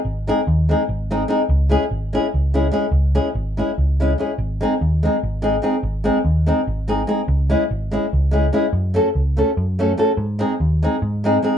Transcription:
X:1
M:7/8
L:1/8
Q:1/4=145
K:none
V:1 name="Nylon-string guitar"
z [^G,^B,^D^G] z [G,B,DG] z [G,B,DG] [G,B,DG] | z [^G,^CE^G] z [G,CEG] z [G,CEG] [G,CEG] | z [^G,^CE^G] z [G,CEG] z [G,CEG] [G,CEG] | z [^G,^B,^D^G] z [G,B,DG] z [G,B,DG] [G,B,DG] |
z [^G,^B,^D^G] z [G,B,DG] z [G,B,DG] [G,B,DG] | z [^G,^CE^G] z [G,CEG] z [G,CEG] [G,CEG] | z [A,^C^FA] z [A,CFA] z [A,CFA] [A,CFA] | z [^G,^B,^D^G] z [G,B,DG] z [G,B,DG] [G,B,DG] |]
V:2 name="Picked electric bass" clef=bass
^G,,,2 ^D,,2 G,,,3 | ^C,,2 ^G,,,2 C,,3 | ^C,,2 ^G,,,2 C,,3 | ^G,,,2 ^D,,2 G,,,3 |
^G,,,2 ^D,,2 G,,,3 | ^C,,2 ^G,,,2 C,,3 | ^F,,2 ^C,,2 F,,3 | ^G,,2 ^D,,2 G,,3 |]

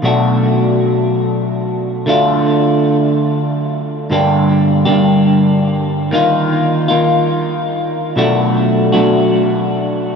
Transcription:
X:1
M:4/4
L:1/8
Q:1/4=118
K:Gm
V:1 name="Clean electric guitar"
[=B,,^F,A,D^F]8 | [D,A,DF]8 | [G,,D,G,B,DG]3 [G,,D,G,B,DG]4- [G,,D,G,B,DG] | [E,B,EF]3 [E,B,EF]4- [E,B,EF] |
[=B,,^F,A,D^F]3 [B,,F,A,DF]4- [B,,F,A,DF] |]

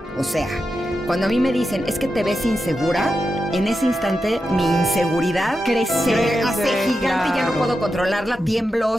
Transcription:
X:1
M:4/4
L:1/16
Q:1/4=82
K:Clyd
V:1 name="Trumpet section"
=F8- F2 c2 c3 =f | g3 e e4 g6 g2 | e3 e c3 e c2 z6 |]
V:2 name="French horn section"
[A,=F]16 | [CE]2 z6 [CE]2 z6 | [CE]2 z6 [CE]2 z6 |]
V:3 name="Trombone section" clef=bass
=F,,8- F,,2 C,2 C,3 =F, | G,3 E, E,4 G,6 G,2 | E,3 E, C,3 E, C,2 z6 |]
V:4 name="Tuba" clef=bass
G,,,16 | G,,,4 z4 G,,,4 z4 | G,,,4 z4 G,,,4 z4 |]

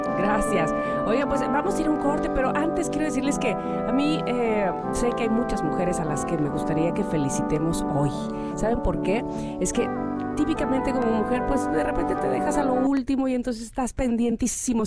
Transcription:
X:1
M:4/4
L:1/16
Q:1/4=75
K:G
V:1 name="Cornet"
d6 A2 G6 z2 | E6 A2 G6 F2 | D12- D2 z2 | G E F G A B c2 B3 A G F E F |]
V:2 name="Flugelhorn"
C2 C2 C2 C2 B,2 B,2 B,2 B,2 | B,2 B,2 B,2 B,2 C2 C2 C2 C2 | B,2 B,2 B,2 B,2 A,2 A,2 A,2 A,2 | B,16 |]
V:3 name="French horn" clef=bass
A,2 A,2 A,2 A,2 G,2 G,2 G,2 G,2 | G,2 G,2 G,2 G,2 A,2 A,2 A,2 A,2 | G,2 G,2 G,2 G,2 F,2 F,2 F,2 F,2 | B,4 A,4 G,4 G,4 |]
V:4 name="Trombone" clef=bass
D,2 D,2 D,2 D,2 D,2 D,2 D,2 D,2 | E,2 E,2 E,2 E,2 E,2 E,2 E,2 E,2 | D,2 D,2 D,2 D,2 D,2 D,2 D,2 D,2 | D,4 E,4 D,4 D,4 |]
V:5 name="Tuba" clef=bass
F,,,2 F,,,2 F,,,2 F,,,2 G,,,2 G,,,2 G,,,2 G,,,2 | E,,2 E,,2 E,,2 E,,2 C,,2 C,,2 C,,2 C,,2 | D,,2 D,,2 D,,2 D,,2 D,,2 D,,2 D,,2 D,,2 | G,,12 B,,,4 |]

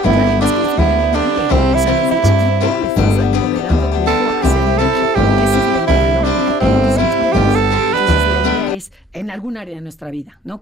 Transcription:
X:1
M:4/4
L:1/8
Q:"Swing" 1/4=164
K:G
V:1 name="Tenor saxophone"
E2 D2 E2 D2 | C E2 E4 z | z6 A2 | G2 A2 G4 |
E2 D2 C2 E2 | G A2 B4 z |]
V:2 name="Steel-string acoustic guitar"
[G,,D,G,B,DG] [G,B,DG] [G,,D,G,B,DG] [G,B,DG] [G,B,DG] [G,B,DG] [G,,D,G,B,DG] [G,B,DG] | [C,G,CEG] [CEG] [C,G,CEG] [CEG] [G,CEG] [CEG] [C,G,CEG] [CEG] | [G,,D,G,B,DG] [G,B,DG] [G,,D,G,B,DG] [G,B,DG] [G,B,DG] [G,B,DG] [G,,D,G,B,DG] [G,B,DG] | [C,G,CEG] [CEG] [C,G,CEG] [CEG] [G,CEG] [CEG] [C,G,CEG] [CEG] |
[C,G,CEG] [CEG] [C,G,CEG] [CEG] [G,CEG] [CEG] [C,G,CEG] [CEG] | [G,,D,G,B,DG] [G,B,DG] [G,,D,G,B,DG] [G,B,DG] [G,B,DG] [G,B,DG] [G,,D,G,B,DG] [G,B,DG] |]
V:3 name="Upright bass" clef=bass
G,,,3 z D,,3 z | C,,3 z G,,3 z | G,,,3 z D,,3 z | C,,3 z G,,,3 z |
C,,3 z G,,,3 z | G,,,3 z D,,3 z |]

